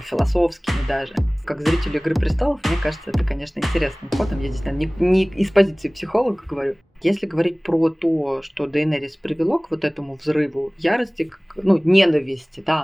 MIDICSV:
0, 0, Header, 1, 3, 480
1, 0, Start_track
1, 0, Tempo, 491803
1, 183, Time_signature, 4, 2, 24, 8
1, 10309, End_track
2, 0, Start_track
2, 0, Title_t, "Impact"
2, 0, Program_c, 0, 103
2, 4024, Note_on_c, 0, 60, 61
2, 7913, Note_off_c, 0, 60, 0
2, 10309, End_track
3, 0, Start_track
3, 0, Title_t, "Drums"
3, 185, Note_on_c, 9, 36, 106
3, 282, Note_off_c, 9, 36, 0
3, 664, Note_on_c, 9, 39, 107
3, 665, Note_on_c, 9, 36, 110
3, 762, Note_off_c, 9, 36, 0
3, 762, Note_off_c, 9, 39, 0
3, 1144, Note_on_c, 9, 36, 106
3, 1242, Note_off_c, 9, 36, 0
3, 1625, Note_on_c, 9, 36, 106
3, 1625, Note_on_c, 9, 39, 113
3, 1722, Note_off_c, 9, 36, 0
3, 1722, Note_off_c, 9, 39, 0
3, 2105, Note_on_c, 9, 36, 106
3, 2202, Note_off_c, 9, 36, 0
3, 2243, Note_on_c, 9, 36, 59
3, 2341, Note_off_c, 9, 36, 0
3, 2584, Note_on_c, 9, 39, 109
3, 2585, Note_on_c, 9, 36, 106
3, 2682, Note_off_c, 9, 36, 0
3, 2682, Note_off_c, 9, 39, 0
3, 3065, Note_on_c, 9, 36, 114
3, 3162, Note_off_c, 9, 36, 0
3, 3544, Note_on_c, 9, 39, 118
3, 3545, Note_on_c, 9, 36, 110
3, 3642, Note_off_c, 9, 39, 0
3, 3643, Note_off_c, 9, 36, 0
3, 4025, Note_on_c, 9, 38, 100
3, 4122, Note_off_c, 9, 38, 0
3, 10309, End_track
0, 0, End_of_file